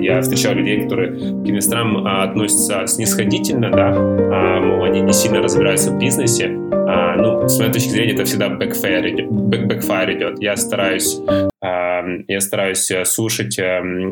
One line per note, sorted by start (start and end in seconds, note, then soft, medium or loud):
0.00 0.11 D3 soft
0.00 0.11 G3 soft
0.00 0.11 A#3 soft
0.00 0.12 F4 soft
0.00 0.11 A#4 medium
0.09 1.87 C3 medium
0.09 3.27 G4 medium
0.31 0.68 A#3 soft
0.54 0.91 D#4 soft
0.76 1.49 A#3 soft
1.21 1.58 G3 soft
1.45 1.81 D#4 soft
1.67 2.04 A#3 soft
1.90 2.27 G3 soft
2.13 2.49 A#3 soft
2.36 2.72 D#4 medium
2.58 3.31 A#3 soft
3.03 3.40 G3 soft
3.27 3.63 D#4 medium
3.49 3.72 A#3 soft
3.73 5.53 G2 medium
3.73 3.96 D5 medium
3.96 4.33 G3 soft
3.96 4.19 C5 medium
4.18 4.55 A#3 medium
4.18 4.41 A#4 medium
4.41 5.15 F4 medium
4.41 4.65 G4 medium
4.63 4.87 A4 medium
4.86 5.23 G3 medium
4.86 5.10 A#4 medium
5.09 5.46 A#3 medium
5.09 5.33 C5 medium
5.32 5.69 F4 medium
5.32 5.56 A4 medium
5.56 5.93 D3 soft
5.56 6.72 A#4 medium
5.79 6.16 G3 medium
6.01 6.39 A#3 medium
6.25 7.00 F4 medium
6.72 7.10 G3 soft
6.72 6.96 D5 medium
6.94 7.34 A#3 soft
6.94 7.19 C5 medium
7.18 7.43 F4 soft
7.18 7.43 D5 medium
7.41 9.33 C3 medium
7.41 10.80 C5 medium
7.67 8.07 A#3 soft
7.90 8.31 D#4 soft
8.16 8.94 G4 soft
8.64 9.03 A#3 soft
8.89 9.28 D#4 soft
9.13 9.52 G4 soft
9.36 9.75 G3 soft
9.59 9.99 A#3 soft
9.83 10.23 D#4 soft
10.07 10.85 G4 soft
10.56 10.95 A#3 soft
10.82 11.20 D#4 soft
11.05 11.29 G4 soft
11.28 11.50 G2 medium
11.28 11.50 D5 medium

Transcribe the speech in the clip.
Я встречал людей, которые к инвесторам а, относятся снисходительно, да, а, мол, они не сильно разбираются в бизнесе. А, ну, с моей точки зрения, это всегда backfire идет. Backfire идет. Я стараюсь, а, я стараюсь э, слушать а,